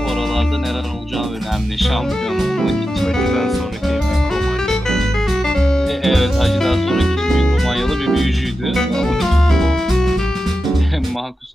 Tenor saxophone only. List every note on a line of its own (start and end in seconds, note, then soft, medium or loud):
0.00 1.26 D4 medium
1.84 2.02 B3 medium
2.01 2.14 C#4 medium
2.13 2.30 A4 medium
2.29 2.59 F#4 medium
2.58 2.86 E4 medium
2.86 2.99 D4 medium
2.98 3.13 C#4 medium
3.13 3.68 B3 medium
3.82 4.02 C#4 medium
4.01 4.31 D4 loud
4.30 4.58 F#4 loud
4.58 4.67 G4 loud
4.68 4.77 A4 medium
4.85 5.13 B4 loud
5.14 5.29 G#4 medium
5.27 5.44 F#4 loud
5.44 5.49 D4 medium
5.54 5.99 C#4 medium
6.11 6.32 B3 medium
6.31 6.60 C#4 medium
6.60 6.90 E4 medium
6.88 7.16 F#4 medium
7.17 7.59 G#4 medium
7.57 7.74 B4 medium
7.75 8.29 G4 medium
8.76 8.83 B3 medium
8.93 9.05 C#4 medium
9.04 9.23 A4 loud
9.22 9.52 F4 loud
9.50 9.92 E4 medium
9.90 10.18 F#4 loud
10.18 10.61 G4 medium